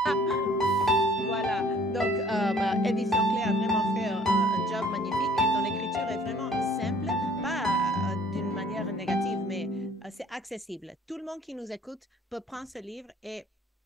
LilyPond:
<<
  \new Staff \with { instrumentName = "Grand piano" } { \time 4/4 \key c \major \tempo 4 = 106 b''8 c'''8 b''16. b''32 a''4 g''4 e''8~ | e''8 g''4 a''4 a''4 b''8~ | b''8 c'''8 b''8 a''4 f''4 g''8~ | g''8 a''4 b''2 r8 |
g''8 r2. r8 | }
  \new Staff \with { instrumentName = "Nylon-string guitar" } { \time 4/4 \key c \major << { <b e' g'>8. <b e' g'>8. <b e' g'>16 r16 <b e' g'>8 r16 <b e' g'>8. <b e' g'>16 r16 | <g a e'>8. <g a e'>8. <g a e'>16 r16 <g a e'>8. <g a e'>8. <g a e'>16 r16 | <c' e' a'>8. <c' e' a'>8. <c' e' a'>8 <c' e' a'>8. <c' a'>8. <c' e' a'>8 | <f b d'>8. <f b d'>8. <f b d'>8 <f b d'>8. <f b d'>8. <f b d'>16 r16 |
<c g b e'>8 r2. r8 | } \\ { c4 g,4 c4 g,4 | c4 c4 c4 c4 | f4 c4 f4 c4 | g,4 d4 g,4 d4 |
r1 | } >> }
>>